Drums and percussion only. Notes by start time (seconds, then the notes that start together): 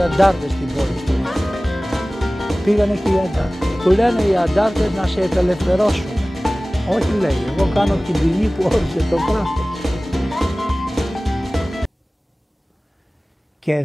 0.12 snare
0.17 snare
0.22 kick, snare, hi-hat pedal
0.40 snare
0.50 kick, snare
0.68 snare
0.74 snare
0.79 kick, snare, hi-hat pedal
0.97 snare
1.07 kick, snare
1.25 snare
1.31 snare
1.36 kick, snare, hi-hat pedal
1.55 snare
1.64 kick, snare
1.82 snare
1.88 snare
1.93 kick, snare, hi-hat pedal
2.11 snare
2.21 kick, snare
2.39 snare
2.50 kick, snare, hi-hat pedal
2.67 snare
2.78 kick, snare
2.95 snare
3.06 kick, snare, hi-hat pedal
3.24 snare
3.34 kick, snare
3.52 snare
3.62 kick, snare, hi-hat pedal
3.80 snare
3.91 kick, snare
4.09 snare
4.19 kick, snare, hi-hat pedal
4.37 snare
4.47 kick, snare
4.65 snare
4.76 kick, snare, hi-hat pedal
4.94 snare
5.04 kick, snare
5.22 snare
5.32 kick, snare, hi-hat pedal
5.50 snare
5.61 kick, snare
5.79 snare
5.84 snare
5.89 kick, snare, hi-hat pedal
6.06 snare
6.16 kick, snare
6.35 snare
6.45 kick, snare, hi-hat pedal
6.63 snare
6.74 kick, snare
6.91 snare
7.01 kick, snare, hi-hat pedal
7.20 snare
7.29 kick, snare
7.48 high tom
7.58 kick, hi-hat pedal, mid tom
7.76 floor tom
7.86 kick, snare
8.04 snare
8.15 kick, snare, hi-hat pedal
8.32 snare
8.43 kick, snare
8.60 snare
8.71 kick, snare, hi-hat pedal
8.89 snare
9.00 kick, snare
9.18 snare
9.28 kick, snare, hi-hat pedal
9.45 snare
9.56 kick, snare
9.74 snare
9.79 snare
9.85 kick, snare, hi-hat pedal
10.02 snare
10.12 kick, snare
10.30 snare
10.36 snare
10.41 kick, snare, hi-hat pedal
10.58 snare
10.69 kick, snare
10.87 snare
10.92 snare
10.97 kick, snare, hi-hat pedal
11.15 snare
11.26 kick, snare
11.44 snare
11.54 kick, snare, hi-hat pedal
11.72 snare
11.82 kick, snare